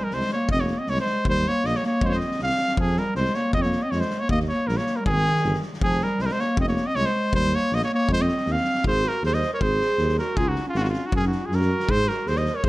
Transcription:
0.04 clarinet G3, trumpet A#4
0.11 tuba C2, clarinet G#3, trumpet C5, snare
0.21 snare
0.29 trumpet C#5, snare
0.35 clarinet A#3
0.49 tuba F1, clarinet C4, trumpet D#5, kick
0.58 clarinet A#3, trumpet C#5, snare
0.67 snare
0.78 clarinet C4, trumpet D#5
0.87 tuba C2, clarinet G#3, trumpet C#5, snare
0.97 clarinet G#3, trumpet C5, snare
1.06 snare
1.25 tuba D#2, clarinet G3, trumpet C5, kick
1.35 snare
1.45 clarinet A#3, trumpet C#5, snare
1.64 tuba A#1, clarinet A#3, trumpet D#5, snare
1.74 clarinet A#3, trumpet C#5, snare
1.83 clarinet A#3, trumpet C#5, snare
2.01 tuba F2, clarinet G#3 A#3, trumpet C5, kick
2.07 clarinet G#3, trumpet C5 C#5
2.11 clarinet C4, trumpet D#5, snare
2.20 snare
2.31 snare
2.39 tuba C2, clarinet C4, trumpet F5, snare
2.50 snare
2.58 snare
2.68 snare
2.77 tuba F2, clarinet F3, trumpet G#4, kick
2.87 snare
2.97 clarinet G3, trumpet A#4, snare
3.15 tuba C2, clarinet G#3, trumpet C5, snare
3.25 snare
3.34 clarinet A#3, trumpet C#5, snare
3.53 tuba F2, clarinet C4, trumpet D#5, kick
3.62 clarinet A#3, trumpet C#5, snare
3.72 snare
3.82 clarinet C4, trumpet D#5
3.91 tuba F2, clarinet G#3, trumpet C#5, snare
4.00 clarinet G#3, trumpet C5, snare
4.10 snare
4.19 clarinet A#3, trumpet C#5
4.29 tuba D#2, clarinet A#3, trumpet D#5, kick
4.40 snare
4.48 clarinet A#3, trumpet C#5, snare
4.67 tuba A#1, clarinet G3, trumpet A#4, snare
4.77 clarinet A#3, trumpet C#5, snare
4.87 snare
4.96 clarinet G3, trumpet A#4
5.06 tuba G#1, clarinet D#3, trumpet G#4, kick
5.16 snare
5.26 snare
5.36 snare
5.44 tuba G1, snare
5.54 snare
5.62 snare
5.73 snare
5.81 tuba F1, clarinet F3, trumpet G#4, kick
5.90 snare
6.01 clarinet G3, trumpet A#4, snare
6.19 tuba C2, clarinet G#3, trumpet C5, snare
6.25 clarinet G3, trumpet A#4, snare
6.30 clarinet G#3, trumpet C5
6.39 clarinet A#3, trumpet C#5, snare
6.57 tuba F1, clarinet C4, trumpet D#5, kick
6.67 clarinet A#3, trumpet C#5, snare
6.76 snare
6.86 clarinet C4, trumpet D#5
6.95 tuba C2, clarinet G#3, trumpet C#5, snare
7.06 clarinet G#3, trumpet C5
7.33 tuba D#2, clarinet G3, trumpet C5, kick
7.43 snare
7.52 clarinet A#3, trumpet C#5, snare
7.71 tuba A#1, clarinet A#3, trumpet D#5, snare
7.81 clarinet A#3, trumpet C#5, snare
7.93 clarinet A#3, trumpet C#5
8.08 tuba F2, clarinet G#3, kick
8.13 trumpet C5
8.19 clarinet C4, trumpet D#5, snare
8.28 snare
8.37 snare
8.46 tuba D#2, clarinet C4, snare
8.52 trumpet F5
8.57 snare
8.64 snare
8.74 snare
8.84 tuba G#1, clarinet G#4, trumpet C5, kick
9.04 clarinet F#4, snare
9.08 trumpet A#4
9.22 tuba D#2, clarinet G#4, trumpet C5, snare
9.33 clarinet C5, trumpet D#5, snare
9.42 snare
9.54 clarinet A#4, trumpet C#5
9.60 tuba G#1, clarinet G#4, trumpet C5, kick
9.81 snare
9.98 tuba D#2, snare
10.08 snare
10.18 clarinet F#4, trumpet A#4, snare
10.36 tuba C#2, clarinet F4, trumpet G#4, kick
10.48 clarinet D#4, trumpet F#4
10.55 snare
10.66 clarinet C#4, trumpet F4
10.74 tuba G#1, clarinet C#4, trumpet F#4, snare
10.80 clarinet D#4, trumpet F4
10.84 trumpet F#4, snare
10.88 clarinet C#4, trumpet F4
10.93 snare
11.06 clarinet D#4, trumpet F#4
11.12 tuba F#2, clarinet C#4, trumpet G#4, kick
11.21 clarinet D#4, snare
11.27 trumpet F#4
11.32 snare
11.43 clarinet F4, trumpet G#4
11.50 tuba F#2, clarinet F#4, snare
11.55 trumpet A#4
11.61 snare
11.80 snare
11.88 tuba G#2, clarinet G#4, trumpet C5, kick
12.07 clarinet F#4, trumpet A#4, snare
12.27 tuba D#2, clarinet G#4, trumpet C5, snare
12.36 clarinet C5, trumpet D#5, snare
12.46 snare
12.54 clarinet A#4, trumpet C#5
12.63 tuba G#2, clarinet G#4, trumpet C5, kick

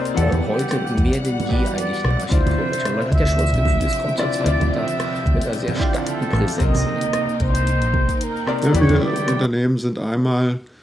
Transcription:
Already playing: grand piano C3 C4 D#4 A#4 D5 D#5, string section A#3 D#4, muted trumpet C5
0.05 closed hi-hat, cabasa
0.14 fingered electric bass E2, grand piano E3 B3 G4 F#5, string section G3 F#5, muted trumpet A4, closed hi-hat, cabasa
0.19 grand piano D5
0.32 fingered electric bass E2, closed hi-hat, low conga, cabasa
0.39 muted trumpet A4
0.44 muted trumpet G4
0.59 closed hi-hat, cabasa
0.71 cross-stick, closed hi-hat, cabasa
0.87 cabasa
0.97 fingered electric bass E2, kick, closed hi-hat
1.13 closed hi-hat, cabasa
1.25 closed hi-hat, cabasa
1.40 closed hi-hat, low conga, cabasa
1.49 grand piano E3 B3 F#4 G4 D5, muted trumpet B4, kick
1.66 closed hi-hat, cabasa
1.78 muted trumpet D5, closed hi-hat, cabasa
1.94 cabasa
2.04 fingered electric bass B1, cross-stick
2.20 closed hi-hat, cabasa
2.29 fingered electric bass D2, string section C3 F3 E5, grand piano D3 C4 E4 F4, muted trumpet C5, synth texture G5 G6, kick, closed hi-hat, cabasa
2.33 grand piano D5
2.46 fingered electric bass D2, closed hi-hat, low conga, cabasa
2.73 closed hi-hat, cabasa
2.85 cross-stick, closed hi-hat, cabasa
3.01 cabasa
3.12 fingered electric bass D2, muted trumpet E5, kick, closed hi-hat
3.27 closed hi-hat, cabasa
3.39 closed hi-hat, cabasa
3.53 fingered electric bass C2, closed hi-hat, cabasa
3.65 fingered electric bass D2, kick, low conga
3.80 kick, closed hi-hat, cabasa
3.93 closed hi-hat, cabasa
4.09 cabasa
4.18 grand piano D3 C4 E4 F4 D5, muted trumpet D5, cross-stick
4.34 closed hi-hat, cabasa
4.44 fingered electric bass D2, grand piano D3 C4 E4 F4 D5, muted trumpet D5, closed hi-hat, cabasa
4.60 fingered electric bass D2, closed hi-hat, low conga, cabasa
4.73 muted trumpet E5
4.88 closed hi-hat, cabasa
5.00 cross-stick, closed hi-hat, cabasa
5.16 cabasa
5.26 fingered electric bass D2, kick, closed hi-hat
5.42 closed hi-hat, cabasa
5.53 closed hi-hat, cabasa
5.68 closed hi-hat, low conga, cabasa
5.77 grand piano D3 C4 E4 F4 D5, kick
5.81 muted trumpet G4
5.94 closed hi-hat, cabasa
6.07 muted trumpet A4, closed hi-hat, cabasa
6.22 cabasa
6.33 fingered electric bass A1, cross-stick
6.48 closed hi-hat, cabasa
6.58 fingered electric bass C2, grand piano C3 C4 D#4 A#4 D#5, string section A#3 D#4, muted trumpet D#5, kick, closed hi-hat, cabasa
6.75 fingered electric bass C2, closed hi-hat, low conga, cabasa
7.01 closed hi-hat, cabasa
7.13 cross-stick, closed hi-hat, cabasa
7.29 cabasa
7.40 fingered electric bass C2, muted trumpet C5, kick, closed hi-hat
7.55 closed hi-hat, cabasa
7.67 closed hi-hat, cabasa
7.82 fingered electric bass A#1, closed hi-hat, cabasa
7.94 fingered electric bass C2, kick, low conga
8.09 kick, closed hi-hat, cabasa
8.21 muted trumpet A#4, closed hi-hat, cabasa
8.36 cabasa
8.46 grand piano C3 C4 D#4 A#4 D5, cross-stick
8.62 closed hi-hat, cabasa
8.73 fingered electric bass E2, string section D3 G3 G5, grand piano E3 B3 E4 G4 D5, muted trumpet C#5, closed hi-hat, cabasa
8.89 fingered electric bass E2, closed hi-hat, low conga, cabasa
9.03 muted trumpet D5
9.16 closed hi-hat, cabasa
9.28 cross-stick, closed hi-hat, cabasa

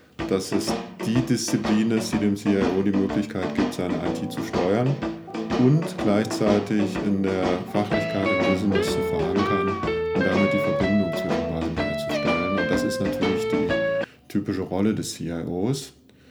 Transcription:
0.19 clean electric guitar A2 E3, kick, snare, closed hi-hat
0.51 clean electric guitar A2 E3, snare, closed hi-hat
0.67 clean electric guitar A2 F#3, kick, snare, closed hi-hat
0.99 clean electric guitar A2 F#3, snare, closed hi-hat
1.15 clean electric guitar A2 E3, kick, snare, closed hi-hat
1.48 clean electric guitar A2 E3, snare, closed hi-hat
1.64 clean electric guitar A2 F#3, kick, snare, closed hi-hat
1.97 clean electric guitar A2 F#3, snare, closed hi-hat
2.12 clean electric guitar D3 A3, kick, snare, closed hi-hat
2.46 clean electric guitar D3 A3, snare, closed hi-hat
2.61 clean electric guitar D3 B3, kick, snare, closed hi-hat
2.93 clean electric guitar D3 B3, snare, closed hi-hat
3.09 clean electric guitar D3 A3, kick, snare, closed hi-hat
3.42 clean electric guitar D3 A3, snare, closed hi-hat
3.57 clean electric guitar D3 B3, kick, snare, closed hi-hat
3.89 clean electric guitar D3 B3, snare, closed hi-hat
4.02 honky-tonk piano A2 E3 G3, clean electric guitar A2 E3, kick, closed hi-hat
4.07 honky-tonk piano B3 C#4, snare
4.37 clean electric guitar A2 E3, snare, closed hi-hat
4.53 clean electric guitar A2 F#3, kick, snare, closed hi-hat
4.86 clean electric guitar A2 F#3, snare, closed hi-hat
5.01 clean electric guitar A2 E3, kick, snare, closed hi-hat
5.27 honky-tonk piano G4
5.34 clean electric guitar A2 E3, honky-tonk piano E3 A3, snare, closed hi-hat
5.50 clean electric guitar A2 F#3, honky-tonk piano F#4, kick, snare, closed hi-hat
5.75 honky-tonk piano E4
5.82 clean electric guitar A2 F#3, snare, closed hi-hat
5.98 honky-tonk piano A2 E3 G3 B3 C#4, clean electric guitar A2 E3, kick, snare, closed hi-hat
6.31 clean electric guitar A2 E3, snare, closed hi-hat
6.46 clean electric guitar A2 F#3, kick, snare, closed hi-hat
6.77 clean electric guitar A2 F#3, honky-tonk piano F#3 A3 C#4, snare, closed hi-hat
6.95 clean electric guitar A2 E3, kick, snare, closed hi-hat
7.19 honky-tonk piano E4
7.27 clean electric guitar A2 E3, snare, closed hi-hat
7.42 clean electric guitar A2 F#3, honky-tonk piano F#4, kick, snare, closed hi-hat
7.68 honky-tonk piano G4
7.74 clean electric guitar A2 F#3, snare, closed hi-hat
7.90 fingered electric bass A2, clean electric guitar A2 E3, honky-tonk piano E3 G3 A3 C#4, lead electric guitar E5, kick, crash
8.23 clean electric guitar A2 E3, lead electric guitar C#5, snare, closed hi-hat
8.37 fingered electric bass F#2, clean electric guitar A2 F#3, honky-tonk piano D#3 F#3 G#3 C4, snare, closed hi-hat
8.44 lead electric guitar C#5
8.70 clean electric guitar A2 E3, honky-tonk piano E3 G3 A3 C#4, snare, closed hi-hat
8.75 lead electric guitar A4
8.87 fingered electric bass E2, clean electric guitar A2 F#3, kick, snare, closed hi-hat
9.19 clean electric guitar A2 F#3, kick, snare, closed hi-hat
9.23 lead electric guitar G4
9.35 fingered electric bass F#2, clean electric guitar A2 E3, lead electric guitar G4, snare, closed hi-hat
9.67 clean electric guitar A2 E3, snare, closed hi-hat
9.75 lead electric guitar F#4
9.83 fingered electric bass E2, clean electric guitar A2 E3, kick, closed hi-hat
9.87 lead electric guitar A4
10.14 clean electric guitar A2 E3, honky-tonk piano E3 G3 A3 C#4, muted fingered electric bass stroke, snare, closed hi-hat
10.21 lead electric guitar C5
10.31 fingered electric bass D2, clean electric guitar A2 F#3, snare, closed hi-hat
10.37 lead electric guitar C#5
10.64 clean electric guitar A2 E3, snare, closed hi-hat
10.80 fingered electric bass C#2, clean electric guitar A2 F#3, lead electric guitar E5, kick, snare, closed hi-hat
11.13 clean electric guitar A2 F#3, muted fingered electric bass stroke, snare, closed hi-hat
11.28 fingered electric bass E2, clean electric guitar A2 E3, honky-tonk piano E3 G3 A3 B3, snare, closed hi-hat
11.61 clean electric guitar A2 E3, snare, closed hi-hat
11.76 fingered electric bass D2, clean electric guitar D3 A3, lead electric guitar E5, kick, snare, closed hi-hat
12.09 clean electric guitar D3 A3, lead electric guitar D5, snare, closed hi-hat
12.25 fingered electric bass C2, clean electric guitar D3 B3, lead electric guitar D5, snare, closed hi-hat
12.57 clean electric guitar D3 A3, lead electric guitar C5, snare, closed hi-hat
12.73 fingered electric bass A1, clean electric guitar D3 B3, kick, closed hi-hat
13.05 clean electric guitar D3 B3, kick, snare, closed hi-hat
13.21 fingered electric bass A#1, clean electric guitar D3 A3, lead electric guitar A4, snare, closed hi-hat
13.52 clean electric guitar D3 A3, snare, closed hi-hat
13.68 fingered electric bass A1, clean electric guitar A2 E3, honky-tonk piano G3 A3 C#4 E4, lead electric guitar C#5, kick, snare, closed hi-hat
14.01 clean electric guitar A2

